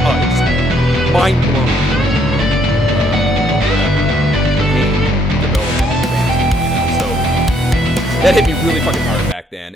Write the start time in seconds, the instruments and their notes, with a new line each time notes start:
Already playing: lead electric guitar B4 F#5
0.00 picked electric bass E1, overdriven electric guitar E2 B2 E3
0.10 distorted electric guitar E2 B2
0.22 picked electric bass B1, distorted electric guitar E2 B2, overdriven electric guitar E3
0.46 picked electric bass E1, distorted electric guitar E2 B2, overdriven electric guitar E3, lead electric guitar C#5 E5
0.59 distorted electric guitar E2 B2
0.70 picked electric bass E1, distorted electric guitar E2 B2, overdriven electric guitar E3, lead electric guitar G4 B4
0.95 picked electric bass E1, distorted electric guitar E2 B2, overdriven electric guitar E3
1.07 distorted electric guitar E2 B2
1.19 picked electric bass E1, distorted electric guitar E2 B2, overdriven electric guitar E3
1.44 picked electric bass E1, distorted electric guitar E2 B2, overdriven electric guitar E3
1.56 distorted electric guitar E2 B2
1.68 picked electric bass F#1, distorted electric guitar D2 A2 D3
1.92 picked electric bass F#1, distorted electric guitar D2 A2, overdriven electric guitar D3, lead electric guitar A4 C#5
2.05 distorted electric guitar D2 A2
2.16 picked electric bass C#2, distorted electric guitar D2 A2, overdriven electric guitar D3
2.39 picked electric bass F#1, distorted electric guitar D2 A2, overdriven electric guitar D3, lead electric guitar A4 D5
2.53 distorted electric guitar D2 A2
2.64 picked electric bass F#1, distorted electric guitar D2 A2, overdriven electric guitar D3
2.88 picked electric bass F#1, distorted electric guitar D2 A2, overdriven electric guitar D3
3.01 distorted electric guitar D2 A2
3.13 picked electric bass F#1, distorted electric guitar D2 A2, overdriven electric guitar D3, lead electric guitar D5 F#5
3.37 picked electric bass A1, distorted electric guitar D2 A2, overdriven electric guitar D3
3.49 distorted electric guitar D2 A2
3.61 picked electric bass G1, distorted electric guitar G2 D3 G3, lead electric guitar B4 E5
3.86 picked electric bass G1, distorted electric guitar G2 D3, overdriven electric guitar G3
3.99 distorted electric guitar G2 D3
4.10 picked electric bass D2, distorted electric guitar G2 D3, overdriven electric guitar G3
4.33 picked electric bass G1, distorted electric guitar G2 D3, overdriven electric guitar G3, lead electric guitar B4 D5
4.47 distorted electric guitar G2 D3
4.58 picked electric bass G1, distorted electric guitar G2 D3, overdriven electric guitar G3, lead electric guitar D4 A4
4.82 picked electric bass G1, distorted electric guitar G2 D3, overdriven electric guitar G3
4.95 distorted electric guitar G2 D3
5.06 picked electric bass G1, distorted electric guitar G2 D3, overdriven electric guitar G3
5.31 picked electric bass D#1, distorted electric guitar G2 D3, overdriven electric guitar G3
5.43 distorted electric guitar G2 D3
5.55 picked electric bass E1, distorted electric guitar E2 B2 E3, kick, crash
5.79 picked electric bass E1, distorted electric guitar E2 B2, overdriven electric guitar E3, lead electric guitar E5 A5, kick
5.91 distorted electric guitar E2 B2
6.03 picked electric bass B1, distorted electric guitar E2 B2, overdriven electric guitar E3, snare, open hi-hat
6.16 snare
6.27 picked electric bass E1, distorted electric guitar E2 B2, overdriven electric guitar E3, lead electric guitar E5 G5
6.40 distorted electric guitar E2 B2
6.51 picked electric bass E1, distorted electric guitar E2 B2, overdriven electric guitar E3, kick, open hi-hat
6.75 picked electric bass E1, distorted electric guitar E2 B2, overdriven electric guitar E3
6.88 distorted electric guitar E2 B2
7.00 picked electric bass E1, distorted electric guitar E2 B2, overdriven electric guitar E3, snare, open hi-hat
7.24 picked electric bass E1, distorted electric guitar E2 B2, overdriven electric guitar E3, lead electric guitar E5 G5
7.37 distorted electric guitar E2 B2
7.48 picked electric bass E1, distorted electric guitar E2 B2, overdriven electric guitar E3, lead electric guitar B4 F#5, kick, open hi-hat
7.72 picked electric bass E1, distorted electric guitar E2 B2, overdriven electric guitar E3, lead electric guitar B4 E5, kick
7.85 distorted electric guitar E2 B2
7.96 picked electric bass B1, distorted electric guitar E2 B2, overdriven electric guitar E3, snare, open hi-hat
8.09 snare
8.21 picked electric bass E1, distorted electric guitar E2 B2, overdriven electric guitar E3, lead electric guitar E5 G5
8.33 distorted electric guitar E2 B2
8.45 picked electric bass E1, distorted electric guitar E2 B2, overdriven electric guitar E3, lead electric guitar B4 F#5, kick, open hi-hat
8.70 picked electric bass E1, distorted electric guitar E2 B2, overdriven electric guitar E3, lead electric guitar B4 E5
8.83 distorted electric guitar E2 B2
8.93 picked electric bass E1, distorted electric guitar E2 B2, overdriven electric guitar E3, snare, open hi-hat
9.18 picked electric bass G1, distorted electric guitar E2 B2, overdriven electric guitar E3